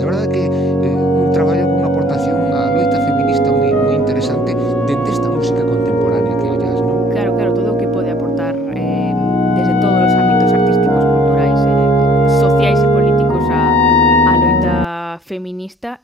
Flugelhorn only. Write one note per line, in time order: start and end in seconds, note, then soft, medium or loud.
0.00 0.96 C#5 medium
0.95 2.08 F#5 medium
2.06 3.71 F5 loud
3.71 3.97 D#5 medium
3.99 4.26 B4 medium
4.24 5.37 C#5 medium
5.35 7.60 A#4 medium
8.69 10.90 F#5 loud
10.88 13.29 F5 medium
13.30 14.85 A#5 loud